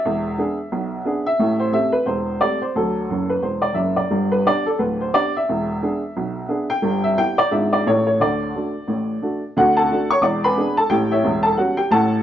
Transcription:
X:1
M:4/4
L:1/8
Q:"Swing" 1/4=177
K:Em
V:1 name="Upright piano"
e6- e e- | e c e B c2 d c | A3 B c d e d- | d B d A B c d e- |
e6- e g- | [K:D] g e g d e d c c | d6- d z | [Ff] [Afa]2 [cc'] [dd'] [B^gb]2 [Aa] |
[Gg] [Ece]2 [Aa] [Ff] [Gg] [Afa]2 |]
V:2 name="Upright piano" clef=bass
[E,,,E,,]2 [B,D^G]2 [B,,,B,,]2 [B,DG]2 | [A,,,A,,]2 [A,CG]2 [E,,,E,,]2 [A,CG]2 | [D,,F,]2 [F,,,F,,]2 [E,,,E,,]2 [F,,,F,,]2 | [G,,,G,,]2 [B,DG]2 [D,,,D,,]2 [B,DG]2 |
[E,,,E,,]2 [B,D^G]2 [B,,,B,,]2 [B,DG]2 | [K:D] [G,,,G,,]2 [B,EG]2 [^G,,,^G,,B,D^E]2 [A,,,A,,A,=E]2 | [D,,D,]2 [A,DF]2 [A,,,A,,]2 [A,DF]2 | [D,,D,]2 [A,DF]2 [E,,,E,,]2 [^G,B,D]2 |
[A,,,A,,]2 [E,,,E,,]2 [G,B,C]2 [A,,,A,,]2 |]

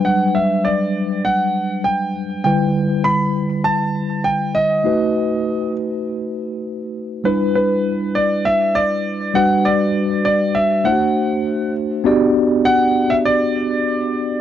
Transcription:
X:1
M:4/4
L:1/16
Q:1/4=100
K:G
V:1 name="Grand piano"
f2 e2 d4 f4 g4 | g4 b4 a4 g2 ^d2- | ^d6 z8 z2 | B2 B4 d2 e2 d4 f2 |
d4 d2 e2 f6 z2 | z4 f3 e d8 |]
V:2 name="Tine electric piano"
[F,G,DB]12- [F,G,DB]2 z2 | [D,G,EB]16 | [A,^DFB]16 | [G,DEB]12- [G,DEB]2 [G,DFB]2- |
[G,DFB]8 [A,DEFc]8 | [B,DFGd]16 |]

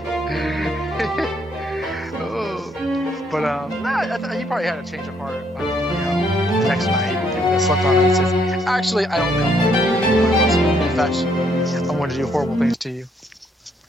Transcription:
X:1
M:6/8
L:1/16
Q:3/8=66
K:Fmix
V:1 name="Violin section"
f2 f2 f2 e2 e2 e2 | g2 g2 g2 g2 g2 g2 | f2 f2 f2 f2 f2 f2 | d2 f2 g2 a f g2 f e |
_g8- g2 z2 | d2 f a g2 a2 g f e d | c6 z6 |]
V:2 name="Violin section"
d2 d2 d2 c2 c2 c2 | ^c2 c2 c2 c2 c2 c2 | c2 c2 c2 c2 c2 c2 | D2 F2 G2 A F G2 F E |
_G8- G2 z2 | D2 F A G2 A2 G F E D | C6 z6 |]
V:3 name="Viola section"
B2 B2 B2 G2 G2 G2 | B2 B2 B2 B2 B2 B2 | c2 c2 c2 c2 c2 c2 | D,2 F,2 G,2 A, F, G,2 F, E, |
_G,8- G,2 z2 | z2 [F,B,]4 [G,C]2 [G,C]4 | z2 [F,A,]4 F,2 A,2 B,2 |]
V:4 name="Cello section" clef=bass
F2 E2 F2 G2 A2 G2 | =E2 C2 ^C2 C2 =C2 B,2 | A,8- A,2 z2 | D,2 F,2 G,2 A, F, G,2 F, E, |
_G,8- G,2 z2 | D,2 F, A, G,2 A,2 G, F, E, D, | C,6 z6 |]
V:5 name="Double bass section" clef=bass
D,,6 E,,6 | =E,,6 E,,6 | F,,6 F,,6 | D,,2 F,,2 G,,2 A,, F,, G,,2 F,, E,, |
_G,,8- G,,2 z2 | B,,,6 E,,6 | F,,6 F,,6 |]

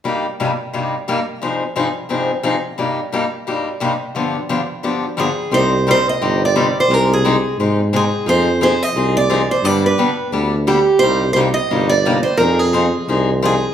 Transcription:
X:1
M:4/4
L:1/16
Q:"Swing" 1/4=175
K:Cm
V:1 name="Steel-string acoustic guitar"
z16 | z16 | z16 | z12 A4 |
c4 c2 e4 d4 c2 | B2 A6 z4 A4 | c4 c2 e4 d4 c2 | d2 =B6 z4 G4 |
c4 c2 e4 d4 c2 | B2 A6 z4 A4 |]
V:2 name="Steel-string acoustic guitar"
[G,,C,G,B,EG]2 z2 [G,,C,G,B,EG] z3 [G,,C,G,B,EG]2 z2 [G,,C,G,B,EG] z3 | [G,,C,F,CEA]2 z2 [G,,C,F,CEA] z3 [G,,C,F,CEA]2 z2 [G,,C,F,CEA] z3 | [G,,C,G,B,EG]2 z2 [G,,C,G,B,EG] z3 [G,,C,G,B,EG]2 z2 [G,,C,G,B,EG] z3 | [G,,D,F,=B,DG]2 z2 [G,,D,F,B,DG] z3 [G,,D,F,B,DG]2 z2 [G,,D,F,B,DG] z3 |
[C,G,CEGd]2 z2 [C,G,CEGd] z3 [C,G,CEGd]2 z2 [C,G,CEGd] z3 | [C,A,CEG]2 z2 [C,A,CEG] z3 [C,A,CEG]2 z2 [C,A,CEG] z3 | [F,CEA]2 z2 [F,CEA] z3 [F,CEA]2 z2 [F,CEA] z3 | [D,G,=B,DG]2 z2 [D,G,B,DG] z3 [D,G,B,DG]2 z2 [D,G,B,DG] z3 |
[C,G,B,EG]2 z2 [C,G,B,EG] z3 [C,G,B,EG]2 z2 [C,G,B,EG] z3 | [F,CEA]2 z2 [F,CEA] z3 [F,CEA]2 z2 [F,CEA] z3 |]
V:3 name="Tuba" clef=bass
z16 | z16 | z16 | z16 |
C,,8 G,,,8 | C,,8 A,,8 | F,,8 C,,8 | G,,4 z4 D,,8 |
C,,8 G,,,8 | F,,8 C,,8 |]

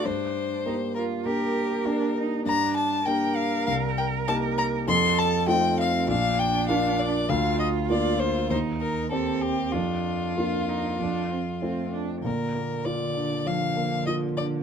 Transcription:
X:1
M:4/4
L:1/8
Q:1/4=99
K:Gm
V:1 name="Violin"
c3 B B3 z | [K:Bb] b a g f f g a b | c' a g f f g f d | f e d c c B A G |
F6- F z | B2 d2 f2 e d |]
V:2 name="Cello"
D2 E F G2 D E | [K:Bb] D2 B6 | A2 C2 D4 | F4 E2 C2 |
D2 F E D C C D | D,8 |]
V:3 name="Grand piano"
G,,2 [B,DG]2 [B,DG]2 [B,DG]2 | [K:Bb] G,,2 [B,DG]2 C,,2 [B,EG]2 | F,,2 [A,EF]2 B,,,2 [B,DF]2 | D,,2 [B,DF]2 E,,2 [B,CG]2 |
F,,2 [B,DF]2 F,,2 [A,CF]2 | B,, B, F D F, B, F D |]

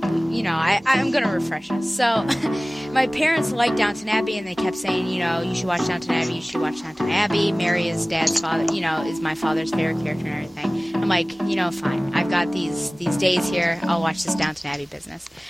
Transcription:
X:1
M:4/4
L:1/16
Q:1/4=99
K:Edor
V:1 name="Synth pluck"
[G,B,E]4 z2 [G,B,E] z [G,B,E] z2 [G,B,E] z2 [G,B,E] z | [A,DF]4 z2 [A,DF] z [A,DF] z2 [A,DF] z2 [A,DF] z | [B,DF]4 z2 [B,DF] z [B,DF] z2 [B,DF] z2 [B,DF] z | [A,CE]4 z2 [A,CE] z [A,CE] z2 [A,CE] z2 [A,CE] z |
[G,B,E]4 z2 [G,B,E] z [G,B,E] z2 [G,B,E] z2 [G,B,E] z | [F,A,D]4 z2 [F,A,D] z [F,A,D] z2 [F,A,D] z2 [F,A,D] z |]
V:2 name="Analog synth bass" clef=bass
E,,,4- E,,, z E,,, z E,,,2 z4 C,,2 | D,,4- D,, z C,, z D,,2 z6 | B,,,4- B,,, z A,,, z B,,,2 z4 G,,,2 | A,,,4- A,,, z G,,, z A,,,2 z6 |
E,,,4- E,,, z E,,, z E,,,2 z4 C,,2 | D,,4- D,, z C,, z D,,2 z6 |]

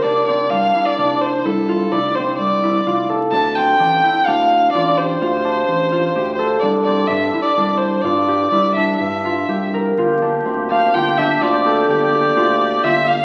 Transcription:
X:1
M:7/4
L:1/16
Q:1/4=127
K:Gdor
V:1 name="Violin"
d2 d2 f3 d3 c2 A4 d2 c2 d6 z2 | a2 g6 f4 d2 c12 c2 | d2 d2 e3 d3 c2 d4 d2 e2 e6 z2 | z6 f2 g2 e2 d4 d8 e2 f2 |]
V:2 name="Harp"
D2 C2 D2 E2 D4 E2 F2 E2 C4 E2 F2 A2 | D2 C2 D2 E2 D4 F2 G2 F2 D4 F2 G2 A2 | D2 C2 D2 E2 D4 F2 G2 E2 D4 F2 G2 B2 | F2 D2 C2 D2 F2 D2 F2 A2 G2 G2 F4 F4 |]
V:3 name="Woodwind section"
z24 z4 | z24 z4 | z24 z4 | [F,B,G]24- [F,B,G]4 |]
V:4 name="Sub bass" clef=bass
F,,,4 C,,2 z2 F,,,4 C,,4 F,,,4 C,,4 F,,,4 | D,,4 A,,,2 z2 D,,4 A,,,4 D,,4 A,,,4 D,,4 | C,,4 G,,2 z2 C,,4 G,,4 C,,4 G,,4 C,,4 | G,,,4 D,,4 G,,,4 D,,4 G,,,4 D,,4 G,,,4 |]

